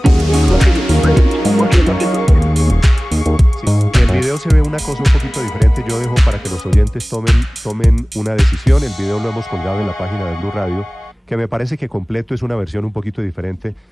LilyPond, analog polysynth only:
\new Staff \with { instrumentName = "Analog polysynth" } { \time 4/4 \key ees \minor \tempo 4 = 108 <ges des' ees' aes' f''>8. <ges des' ees' bes' f''>2.~ <ges des' ees' bes' f''>16 | r1 | r1 | r1 |
r1 | }